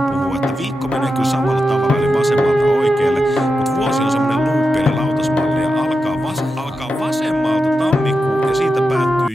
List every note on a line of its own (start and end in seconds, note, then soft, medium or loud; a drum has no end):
0.00 7.91 C3 medium
0.00 0.63 C#4 loud
0.43 frame drum medium
0.92 1.02 C4 medium
0.92 frame drum medium
1.01 1.11 C#4 medium
1.10 1.47 C4 medium
1.45 1.94 G4 loud
1.90 3.41 G#4 loud
1.90 frame drum medium
2.38 frame drum medium
3.37 3.90 C4 medium
3.37 frame drum medium
3.86 4.39 C#4 medium
3.86 frame drum medium
4.38 4.87 D#4 medium
4.86 6.58 D#4 medium
4.86 frame drum medium
5.37 frame drum medium
6.38 frame drum medium
6.90 7.96 D#4 medium
6.90 frame drum soft
7.92 9.28 C3 medium
7.92 8.98 G4 medium
7.92 frame drum medium
8.43 frame drum soft
8.96 9.28 F4 medium